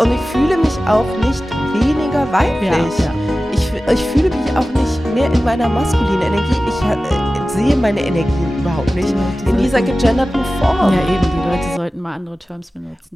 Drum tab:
CC |----------------|----------------|x---------------|----------------|
HH |xxxx-xxxxxxx-xox|xxxx-xxxxxxx----|-xxx-xxxxxxx-xox|xxxx-xxxxxxx-xox|
SD |----o-------o---|----o-------oooo|----o-------o---|----o-------o---|
BD |o---o---o---o---|o---o---o---o---|o---o---o---o---|o---o---o---o---|

CC |----------------|
HH |xxxx-xxxxxxx-xox|
SD |----o-------o---|
BD |o---o---o---o---|